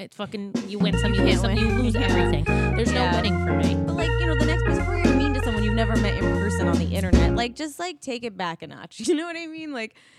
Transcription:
0.55 snare
0.80 mid tom
0.92 A#1 A#4, open hi-hat
1.18 G#3 C#4 F4
1.31 snare, closed hi-hat
1.56 G#4, kick
1.69 G1 G4, open hi-hat
1.94 A#4
2.09 G3 B3 F4 G#4, snare, closed hi-hat
2.46 C2 F#3 A#3 D#4 G#4, open hi-hat
2.73 F#4
2.85 D#2 D#4, snare, closed hi-hat
3.11 snare
3.24 F2 F4, open hi-hat
3.49 D#3 A3 C#4
3.63 snare, closed hi-hat
3.88 F2, open hi-hat
3.99 A#1 A4
4.03 A#4, open hi-hat
4.41 snare, closed hi-hat
4.65 F3 G#3 C#4 G#4
4.79 F1 F4, open hi-hat
4.97 F4
5.04 F3 G#3 C#4 G#4, snare, ride
5.43 A#4, open hi-hat
5.56 A#1, open hi-hat
5.95 snare, closed hi-hat
6.20 G#1 F3 G#3 C#4, snare, open hi-hat
6.34 F2, open hi-hat
6.60 F3 G#3 C#4
6.73 snare, closed hi-hat
6.99 open hi-hat
7.12 A#1 F3 G#3 C#4, kick, snare, crash

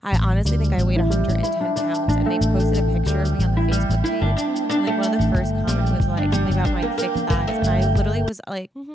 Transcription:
0.13 A1 G5, shaker
0.45 D2 G3, shaker
0.64 shaker
0.78 A1, shaker
0.96 E4
1.10 G3, shaker
1.28 A1, shaker
1.43 E4, shaker
1.60 D4
1.76 D4, shaker
1.94 shaker
2.08 A1 D4, shaker
2.26 A3
2.41 A1, shaker
2.60 shaker
2.74 shaker
3.06 D2 G3, shaker
3.25 shaker
3.39 A1, shaker
3.57 E4
3.71 G3, shaker
3.89 A1, shaker
4.04 E4, shaker
4.22 G1 D4
4.37 D4, shaker
4.56 shaker
4.69 D4, shaker
4.87 A3
5.03 shaker
5.20 A1, shaker
5.35 kick, shaker
5.67 A#1 G3, high conga, shaker
5.86 shaker
6.00 G1, kick, shaker
6.17 D4
6.32 G3, high conga, low conga, shaker
6.50 G1, shaker
6.65 D4, kick, shaker
6.83 A#3, muted conga, high conga
6.98 A#3, muted conga, shaker
7.16 high conga, low conga, shaker
7.30 G1 A#3, kick, shaker
7.47 A3
7.62 G1, shaker
7.82 shaker
7.95 kick, shaker

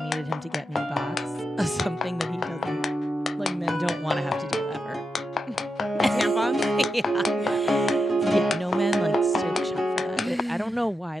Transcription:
Already playing: B3 F5
0.12 F#5, clap
0.32 clap
0.54 clap
0.75 D4 F5, clap
0.96 B2 D5
1.17 B4, clap
1.39 A4
1.60 G#4
1.80 F#4, clap
2.01 clap
2.21 B2, clap
2.43 C#3
2.65 D3 D4 F#4 D5
2.84 clap
3.26 clap
3.46 clap
3.69 B4
3.89 D5, clap
4.10 F#3 C5
4.31 C#3 C#5
4.53 A4, clap
4.75 G#4
4.94 F4
5.15 C#4, clap
5.58 C#4, clap
5.79 G#3
5.99 C#3 G#3 C#4 F4 G#4
6.20 C#4 F4 G#4, clap
6.42 C#4 F4 G#4
6.53 G#3 C#4 F4 G#4
6.57 G#3 C#4 F4 G#4
6.62 C#3 G#3 C#4 F4 G#4, clap
6.83 muted nylon-string guitar stroke, clap
7.04 C#4 F4 G#4, clap
7.25 G#3 C#4 F4 G#4, clap
7.46 C#4 F4 G#4, clap
7.67 C#3 G#3 C#4 F4 G#4
7.88 C#4 F4 G#4, clap
8.10 C#4 F4 G#4
8.21 G#3 C#4 F4 G#4
8.26 G#3 C#4 F4 G#4
8.31 C#3 G#3 C#4 F4 G#4
8.51 muted nylon-string guitar stroke, clap
8.72 C#4 F4 G#4, clap
8.92 G#3 C#4 F4 G#4, clap
9.13 C#4 F4 G#4, clap
9.34 F#3 C#4 F#4 G#4
9.55 C#4 F#4 G#4, clap
9.76 F#3 C#4 F#4 G#4
9.98 clap
10.18 muted nylon-string guitar stroke, clap
10.39 G#4

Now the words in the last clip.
needed him to get me a box of something that he doesn't like men don't want to have to do ever. tampons. yeah. yeah. Yeah, no man likes to shop for that. It- I don't know why.